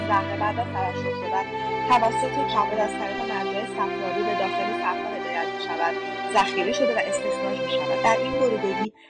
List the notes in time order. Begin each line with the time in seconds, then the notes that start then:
Already playing: G1 G2 B3 D4 E4 D5
0.74 B4
1.24 C2 C3 E4 G4 A4 G5
2.73 G4
3.73 F4
4.23 B1 B2 D4
5.18 G4
5.67 G4
6.64 D5
7.14 C2 C3 C4 E4 C5 G5
8.62 A4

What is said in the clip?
زهره بعد از ترشح شدن توسط کبد از طریق مجرای صفراوی به داخل صفرا هدایت می شود ذخیره شده و استخراج می شود در این بریدگی